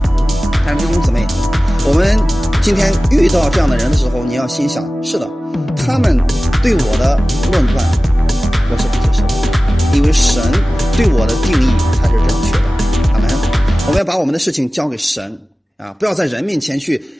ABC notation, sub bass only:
X:1
M:4/4
L:1/16
Q:"Swing 16ths" 1/4=120
K:Em
V:1 name="Sub bass" clef=bass
E,,,3 E,,,3 E,,,3 E,,,3 z E,,,3 | E,,,3 E,,,3 E,,,3 E,,,3 z E,,,3 | z16 | E,,,3 E,,,3 E,,,3 E,,,3 z E,,3 |
E,,,3 E,,,3 E,,,3 E,,,3 z E,,3 | E,,,3 E,,,3 E,,,3 E,,,3 z E,,3 | E,,,3 E,,,3 E,,,3 E,,,3 z E,, z2 |]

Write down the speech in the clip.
但是弟兄姊妹，我们今天遇到这样的人的时候，你要心想：是的，他们对我的论断。我是不接受的，因为神对我的定义才是正确的。阿门。我们要把我们的事情交给神啊，不要在人面前去